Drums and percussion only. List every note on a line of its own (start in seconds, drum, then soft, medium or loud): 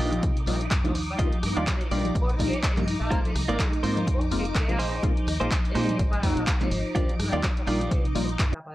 0.12 closed hi-hat soft
0.12 tambourine soft
0.12 high conga medium
0.22 kick loud
0.22 closed hi-hat medium
0.22 tambourine medium
0.37 closed hi-hat soft
0.46 open hi-hat loud
0.46 tambourine medium
0.46 high conga medium
0.59 closed hi-hat soft
0.59 tambourine soft
0.71 kick loud
0.71 clap loud
0.71 closed hi-hat medium
0.84 closed hi-hat soft
0.84 high conga medium
0.84 low conga medium
0.94 open hi-hat medium
0.94 tambourine medium
1.08 tambourine soft
1.18 kick loud
1.18 closed hi-hat medium
1.18 tambourine medium
1.32 closed hi-hat soft
1.32 high conga medium
1.43 cross-stick medium
1.43 open hi-hat loud
1.43 tambourine medium
1.57 closed hi-hat soft
1.57 tambourine soft
1.66 kick loud
1.66 clap loud
1.66 closed hi-hat medium
1.66 tambourine medium
1.66 high conga medium
1.81 closed hi-hat soft
1.81 tambourine soft
1.91 open hi-hat medium
1.91 tambourine medium
2.05 closed hi-hat soft
2.05 tambourine soft
2.05 high conga medium
2.15 kick loud
2.15 closed hi-hat medium
2.15 tambourine medium
2.29 closed hi-hat soft
2.38 kick medium
2.38 open hi-hat loud
2.38 tambourine medium
2.38 high conga medium
2.52 closed hi-hat soft
2.52 tambourine soft
2.63 kick loud
2.63 clap loud
2.63 closed hi-hat medium
2.77 clap soft
2.77 closed hi-hat soft
2.77 high conga medium
2.77 low conga medium
2.87 open hi-hat medium
2.87 tambourine medium
3.01 tambourine soft
3.11 kick loud
3.11 closed hi-hat medium
3.11 tambourine medium
3.25 closed hi-hat soft
3.25 high conga medium
3.35 cross-stick medium
3.35 open hi-hat loud
3.35 tambourine medium
3.49 closed hi-hat soft
3.49 tambourine soft
3.59 kick loud
3.59 clap loud
3.59 closed hi-hat medium
3.59 tambourine medium
3.59 high conga medium
3.72 closed hi-hat soft
3.72 tambourine soft
3.83 open hi-hat medium
3.83 tambourine medium
3.97 closed hi-hat soft
3.97 tambourine soft
3.97 high conga loud
4.07 kick loud
4.07 closed hi-hat medium
4.07 tambourine soft
4.21 closed hi-hat soft
4.31 open hi-hat loud
4.31 tambourine medium
4.31 high conga medium
4.44 closed hi-hat soft
4.44 tambourine soft
4.55 kick loud
4.55 clap loud
4.55 closed hi-hat medium
4.69 closed hi-hat soft
4.69 high conga loud
4.69 low conga medium
4.79 open hi-hat medium
4.79 tambourine medium
4.92 tambourine soft
5.03 kick loud
5.03 closed hi-hat medium
5.03 tambourine soft
5.16 closed hi-hat soft
5.16 high conga medium
5.27 cross-stick medium
5.27 open hi-hat loud
5.27 tambourine medium
5.41 closed hi-hat soft
5.51 kick loud
5.51 clap loud
5.51 closed hi-hat medium
5.51 tambourine soft
5.51 high conga medium
5.64 closed hi-hat soft
5.64 tambourine soft
5.75 cross-stick medium
5.75 open hi-hat medium
5.75 tambourine medium
5.88 closed hi-hat soft
5.88 tambourine soft
5.88 high conga medium
5.99 kick loud
5.99 closed hi-hat medium
5.99 tambourine soft
6.13 closed hi-hat soft
6.23 kick medium
6.23 open hi-hat loud
6.23 tambourine medium
6.23 high conga medium
6.37 closed hi-hat soft
6.37 tambourine soft
6.47 kick loud
6.47 clap loud
6.47 closed hi-hat medium
6.60 clap soft
6.60 closed hi-hat soft
6.60 high conga loud
6.60 low conga medium
6.71 open hi-hat medium
6.71 tambourine medium
6.85 tambourine soft
6.95 kick loud
6.95 closed hi-hat medium
6.95 tambourine soft
7.09 closed hi-hat soft
7.09 high conga medium
7.19 cross-stick medium
7.19 open hi-hat loud
7.19 tambourine medium
7.33 closed hi-hat soft
7.33 tambourine soft
7.43 kick loud
7.43 clap loud
7.43 closed hi-hat medium
7.43 tambourine soft
7.43 high conga medium
7.57 closed hi-hat soft
7.57 tambourine soft
7.67 cross-stick medium
7.67 open hi-hat medium
7.67 tambourine medium
7.80 closed hi-hat soft
7.80 tambourine soft
7.80 high conga medium
7.91 kick loud
7.91 closed hi-hat medium
7.91 tambourine soft
8.05 closed hi-hat soft
8.15 open hi-hat loud
8.15 tambourine medium
8.15 high conga medium
8.29 closed hi-hat soft
8.29 tambourine soft
8.39 kick loud
8.39 clap loud
8.39 closed hi-hat medium